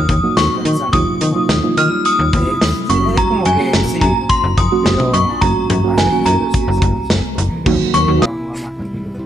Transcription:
Already playing: synth bell D#6
0.09 fm bass D#2, kick, closed hi-hat
0.23 synth keys F#3 A#3 D#4 F#4
0.37 fm bass D#2, synth bell C#6, snare, closed hi-hat
0.65 fm bass D#3, closed hi-hat
0.93 fm bass D#2, synth keys F#3 A#3 D#4 F4, synth bell D#6, kick, closed hi-hat
1.21 fm bass D#3, closed hi-hat
1.36 synth keys F#3 A#3 D#4 F4
1.49 fm bass D#2, snare, closed hi-hat
1.63 synth keys F#3 A#3 D#4 F4
1.77 fm bass D#3, synth bell F6, closed hi-hat
2.05 synth bell D#6, closed hi-hat
2.19 fm bass D#2
2.33 fm bass D#2, kick, closed hi-hat
2.61 fm bass D#2, snare, closed hi-hat
2.90 fm bass F#1, synth keys F#3 A#3 C#4 F#4, synth bell C#6, closed hi-hat
3.17 synth bell A#5, kick, closed hi-hat
3.45 fm bass F#2, synth bell G#5, closed hi-hat
3.60 synth keys F#3 A#3 C#4 F#4
3.73 fm bass F#1, snare, closed hi-hat
4.01 fm bass F#2, synth bell A#5, kick, closed hi-hat
4.29 synth bell C6, kick, closed hi-hat
4.44 fm bass F#1
4.57 fm bass F#1, synth bell D#6, kick, closed hi-hat
4.72 synth keys F#3 A#3 C#4 F#4
4.86 fm bass F#1, snare, closed hi-hat
5.00 mid tom
5.13 fm bass F#2, synth bell C#6, closed hi-hat
5.41 fm bass F#1, synth keys F#3 A#3 C#4 F#4, synth bell A#5, kick, closed hi-hat
5.70 fm bass F#2, closed hi-hat, mid tom
5.84 synth keys F#3 A#3 C#4 F#4
5.98 fm bass F#1, synth bell G#5, snare, closed hi-hat
6.12 synth keys F#3 A#3 C#4 F#4
6.26 fm bass F#2, synth bell A#5, closed hi-hat
6.54 kick, closed hi-hat
6.68 fm bass F#1
6.82 fm bass F#1, kick, closed hi-hat
7.10 fm bass F#1, snare, closed hi-hat
7.38 fm bass F#1, closed hi-hat
7.66 fm bass D#2, synth arpeggio sound D#3, string machine D#3 D#4 F#4 A#4, synth keys F#3 A#3 D#4 F#4, kick, crash
7.94 fm bass D#2, synth arpeggio sound F#3, synth bell C#6, closed hi-hat
8.08 fm bass D#2, synth keys F#3 A#3 D#4 F#4
8.22 fm bass D#2, synth arpeggio sound D#3, synth bell D#6, snare, closed hi-hat

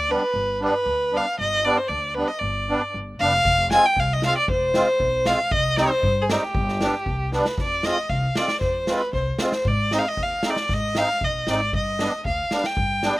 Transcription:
Already playing: upright bass D2, violin D5
0.10 accordion G3 B3 D4, violin B4
0.34 upright bass G1
0.61 accordion G3 B3 D4
0.65 violin B4
0.86 upright bass D2
1.12 accordion G3 B3 D4
1.17 violin F5
1.39 upright bass G1, violin D#5
1.64 accordion G3 B3 D4, violin D5
1.77 violin C5
1.88 upright bass D2, violin D5
2.15 accordion G3 B3 D4, violin B4
2.27 violin D#5
2.39 upright bass G1, violin D5
2.69 accordion G3 B3 D4
2.94 upright bass G1
3.20 upright bass F1, accordion G3 B3 D4, violin F5
3.45 upright bass F1, kick
3.71 accordion G#3 C4 F4, violin G#5, snare
3.85 violin G5
3.96 upright bass C2, violin F5, kick
4.13 violin D#5
4.22 accordion G#3 C4 F4, violin F5, snare
4.37 violin D5
4.48 upright bass F1, violin C5, kick
4.74 accordion G#3 C4 F4, snare
5.00 upright bass B1, kick
5.25 accordion G#3 C4 F4, violin F5, snare
5.51 upright bass C2, violin D#5, kick
5.76 accordion G3 C4 D#4, violin C5, snare
6.03 upright bass G2, kick
6.21 violin G#4
6.30 accordion G3 C4 D#4, violin G4, snare
6.54 upright bass G1, kick
6.68 snare
6.81 accordion G3 B3 D4, snare
7.06 upright bass C2, kick
7.33 accordion G3 B3 D4, violin B4, snare
7.45 snare
7.58 upright bass F2, kick, snare
7.62 violin D5
7.83 accordion G#3 C4 F4, violin D#5, snare
8.09 upright bass C2, violin F5, kick
8.36 accordion G#3 C4 F4, violin D5, snare
8.48 snare
8.61 upright bass F2, violin C5, kick, snare
8.87 accordion G#3 C4 F4, violin B4, snare
9.13 upright bass C2, violin C5, kick
9.39 accordion G#3 C4 F4, snare
9.43 violin C5
9.52 snare
9.65 upright bass G#2, violin D5, kick
9.91 accordion G#3 C4 D#4, violin D#5, snare
9.99 violin F5
10.08 violin D#5
10.17 upright bass D#2, kick
10.23 violin F5
10.43 accordion G#3 C4 D#4, snare
10.50 violin D5
10.56 snare
10.69 upright bass G#2, kick, snare
10.74 violin D#5
10.95 accordion G#3 C4 D#4, violin F5, snare
11.21 upright bass B1, violin D#5, kick
11.47 upright bass G#1, accordion G#3 C4 D#4, violin D5, snare
11.73 upright bass G2, violin D#5, kick
11.99 accordion G3 B3 D4, snare
12.25 upright bass D2, violin F5, kick
12.51 accordion G3 B3 D4, snare
12.64 violin G5, snare
12.77 upright bass G2, kick
13.03 accordion G3 B3 D4, snare

